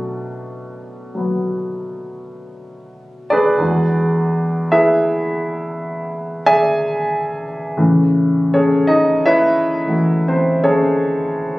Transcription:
0.00 3.61 B2 soft
0.00 1.13 F#3 soft
0.00 3.61 A3 soft
0.00 3.31 D4 medium
1.15 3.60 F#3 soft
1.15 3.61 B3 soft
3.30 3.60 D4 medium
3.30 4.63 G#4 medium
3.30 4.64 B4 medium
3.30 4.63 D5 medium
3.57 7.78 E2 soft
3.57 7.76 E3 soft
3.57 7.79 G#3 soft
3.61 7.80 D4 soft
3.61 7.80 F#4 medium
4.72 6.40 E4 medium
4.72 6.40 G#4 medium
4.72 6.40 B4 medium
4.72 6.40 E5 medium
6.46 7.44 G#4 medium
6.46 7.44 D5 medium
6.46 7.44 E5 medium
6.46 7.44 G#5 loud
7.77 11.59 A2 medium
7.77 11.59 C#3 medium
7.77 9.84 E3 medium
8.54 8.85 C#4 medium
8.54 8.85 G#4 medium
8.54 8.85 A4 medium
8.54 8.85 C#5 medium
8.87 9.20 D#4 medium
8.87 9.19 D#5 medium
9.26 10.23 E4 medium
9.26 10.23 B4 medium
9.26 10.23 C#5 medium
9.26 10.23 E5 medium
9.86 11.59 E3 soft
9.86 11.59 A3 soft
9.86 11.59 F#4 soft
10.28 10.59 C4 medium
10.28 10.60 C5 medium
10.64 11.59 C#4 medium
10.64 11.59 G#4 medium
10.64 11.59 A4 medium
10.64 11.59 C#5 medium

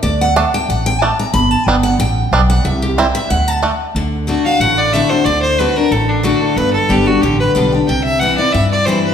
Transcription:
0.03 0.43 D2 loud
0.03 0.20 D5 loud
0.21 0.36 F#5 loud
0.36 0.44 A3 medium
0.36 0.39 D4 medium
0.36 0.53 A5 medium
0.54 0.69 G5 loud
0.69 1.09 A1 medium
0.69 0.86 F#5 medium
0.86 1.01 G5 loud
1.01 1.10 A3 medium
1.01 1.04 D4 medium
1.01 1.18 A5 loud
1.19 1.33 A#5 loud
1.33 1.54 G1 loud
1.33 1.51 B5 loud
1.51 1.66 A5 loud
1.66 1.95 G1 loud
1.66 1.75 G3 medium
1.66 1.75 B3 medium
1.66 1.75 D4 medium
1.66 1.83 G5 medium
1.83 1.99 F#5 loud
1.99 2.27 A1 medium
1.99 2.46 G5 loud
2.32 2.60 B1 medium
2.32 2.40 G3 medium
2.32 2.40 B3 medium
2.32 2.41 D4 medium
2.50 2.65 F#5 loud
2.65 3.05 C2 loud
2.65 2.82 E5 medium
2.82 2.97 G4 medium
2.98 3.06 G3 medium
2.98 3.06 C4 medium
2.98 3.06 E4 medium
2.98 3.15 C5 medium
3.15 3.30 E5 loud
3.30 3.70 D2 medium
3.30 3.48 F#5 loud
3.48 3.57 A5 loud
3.63 3.70 A3 medium
3.63 3.65 D4 medium
3.95 4.35 D2 loud
3.95 4.26 D3 medium
4.27 4.44 D3 medium
4.27 4.45 A3 medium
4.27 4.45 D4 medium
4.27 4.45 F#4 medium
4.45 4.61 D4 soft
4.45 4.61 F#4 medium
4.45 4.62 F5 loud
4.60 5.00 A1 medium
4.60 5.23 A2 medium
4.60 4.80 F#5 medium
4.78 4.94 D5 medium
4.93 5.10 D3 medium
4.93 5.11 A3 loud
4.93 5.11 D4 loud
4.93 5.09 F#4 loud
4.93 5.11 E5 loud
5.10 5.26 D4 medium
5.10 5.25 F#4 medium
5.10 5.26 C5 medium
5.25 5.65 D2 medium
5.25 5.58 D3 medium
5.25 5.42 D5 loud
5.42 5.60 C5 loud
5.59 5.76 D3 medium
5.59 5.76 A3 medium
5.59 5.76 D4 medium
5.59 5.75 F#4 medium
5.59 5.78 B4 medium
5.76 5.92 D4 medium
5.76 5.91 F#4 medium
5.76 5.93 A#4 loud
5.91 6.31 A1 medium
5.91 6.54 A2 medium
5.91 6.10 A4 medium
6.09 6.25 D4 medium
6.23 6.55 D3 medium
6.23 6.55 A3 medium
6.23 6.56 D4 loud
6.23 6.43 F#4 medium
6.23 6.56 F#4 loud
6.42 6.58 A4 medium
6.56 6.76 G1 loud
6.56 7.20 G2 medium
6.56 6.73 B4 loud
6.73 6.92 A4 loud
6.89 7.17 G1 loud
6.89 7.06 G3 medium
6.89 7.06 B3 medium
6.89 7.06 D4 medium
6.89 7.08 G4 medium
6.89 7.04 G4 medium
7.06 7.22 D4 medium
7.06 7.23 F#4 medium
7.06 7.21 G4 medium
7.22 7.50 A1 medium
7.22 7.85 D3 medium
7.22 7.39 G4 medium
7.40 7.49 B4 medium
7.55 7.83 B1 medium
7.55 7.72 G3 medium
7.55 7.72 B3 loud
7.55 7.72 D4 medium
7.55 7.71 G4 loud
7.72 7.88 D4 soft
7.72 7.87 G4 medium
7.87 8.28 C2 medium
7.87 8.51 C3 medium
7.87 8.03 G5 medium
8.04 8.21 E5 loud
8.20 8.37 E3 medium
8.20 8.38 G3 medium
8.20 8.38 C4 medium
8.20 8.37 E4 loud
8.20 8.37 F#5 loud
8.38 8.53 C4 medium
8.38 8.53 E4 medium
8.38 8.54 D5 medium
8.53 8.94 G2 medium
8.53 9.13 G2 medium
8.53 8.70 E5 loud
8.71 8.87 D5 medium
8.85 9.13 E3 medium
8.85 9.13 G3 loud
8.85 9.13 C4 medium
8.85 9.13 E4 loud
8.85 9.03 C5 medium
9.04 9.13 B4 medium

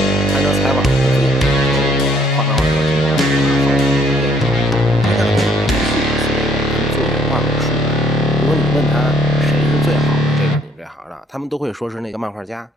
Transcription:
0.00 0.81 G1 loud
0.00 0.83 G2 loud
0.29 crash medium
0.85 1.38 C2 loud
0.85 1.40 C3 loud
0.85 kick loud
0.85 crash medium
1.41 2.24 C#2 loud
1.41 2.56 C#3 loud
1.41 kick loud
1.41 crash medium
1.72 snare soft
1.99 crash medium
2.57 3.14 D#2 medium
2.57 3.16 D#3 loud
2.57 kick loud
2.57 crash medium
3.18 4.37 C#2 loud
3.18 4.39 C#3 loud
3.18 snare loud
3.18 crash medium
3.79 crash medium
4.40 5.00 A#1 loud
4.40 5.02 A#2 loud
4.40 high tom medium
4.72 mid tom medium
5.04 5.65 G#1 medium
5.04 5.67 G#2 loud
5.04 mid tom medium
5.37 snare loud
5.67 10.45 D1 loud
5.67 10.48 D2 medium
5.67 10.50 A2 medium
5.67 kick loud
5.67 crash medium
5.71 10.52 D3 loud

